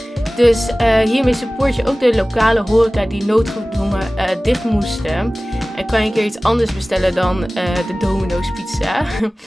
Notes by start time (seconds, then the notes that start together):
Already playing: A#3 D4 F4 A4 D5
0.16 G1 F5, kick, closed hi-hat
0.26 snare, clap, closed hi-hat, tambourine
0.43 A#1, kick
0.53 G1 A#3 F4 A4 F5, open hi-hat, tambourine
0.70 F1, closed hi-hat
0.79 G1 A#3 D4 F4 A4 G5, kick, closed hi-hat
1.06 closed hi-hat, tambourine
1.23 F1 A#3 F4 A4, kick, closed hi-hat
1.33 snare, clap, closed hi-hat, tambourine
1.51 muted fingered electric bass stroke
1.60 G1 A#5, kick, open hi-hat, tambourine
1.77 A#3 F4 A4, kick, closed hi-hat
1.87 G5, snare, closed hi-hat, tambourine
2.13 A#1 G5, kick, closed hi-hat, tambourine
2.30 closed hi-hat
2.40 G1 F5, snare, clap, closed hi-hat, tambourine
2.67 A#1 A#3 F4 A4 E5, open hi-hat, tambourine
2.84 closed hi-hat
2.93 C2 A#3 D4 F4 G4, kick, closed hi-hat
3.21 closed hi-hat, tambourine
3.38 D2 C4 F4 A#4, kick, closed hi-hat
3.47 E5, snare, clap, closed hi-hat, tambourine
3.65 muted fingered electric bass stroke
3.74 C2, kick, open hi-hat, tambourine
3.91 C4 F4 A#4 D5, kick, closed hi-hat
4.01 A#1, snare, closed hi-hat, tambourine
4.28 closed hi-hat, tambourine
4.45 C2 F5, kick, closed hi-hat
4.54 snare, clap, closed hi-hat, tambourine
4.72 D2, kick
4.81 A1 C4 F4 A#4 F5, open hi-hat, tambourine
4.99 A#1, closed hi-hat
5.08 C2 A#3 D4 E4 G4 G5, closed hi-hat
5.16 F4
5.35 closed hi-hat, tambourine
5.52 A#1 C4 F4 A#4, closed hi-hat
5.62 snare, clap, closed hi-hat, tambourine
5.79 muted fingered electric bass stroke
5.89 C2, open hi-hat, tambourine
6.05 C4 F4 A#4, closed hi-hat
6.16 snare, closed hi-hat, tambourine
6.42 D2, closed hi-hat, tambourine
6.59 closed hi-hat
6.69 C2, snare, clap, closed hi-hat, tambourine
6.96 F1 C4 F4 A#4, open hi-hat, tambourine
7.13 closed hi-hat
7.22 G1 A3 A#3 D4 F4, kick, closed hi-hat
7.49 closed hi-hat, tambourine
7.66 A#1 A#3 F4 A4, kick, closed hi-hat
7.76 A#5, snare, clap, closed hi-hat, tambourine
7.93 muted fingered electric bass stroke
8.03 G1, kick, open hi-hat, tambourine
8.20 A#3 F4 A4, kick, closed hi-hat
8.30 F1 A#5, snare, closed hi-hat, tambourine
8.57 closed hi-hat, tambourine
8.73 G1, kick, closed hi-hat
8.83 F5, snare, clap, closed hi-hat, tambourine
9.01 A#1, kick
9.10 G1 A#3 F4 A4 G5, open hi-hat, tambourine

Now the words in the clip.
Dus uh, hiermee support je ook de lokale horeca die noodgedwongen uh, dicht moesten. En kan je een keer iets anders bestellen dan de Domino's pizza.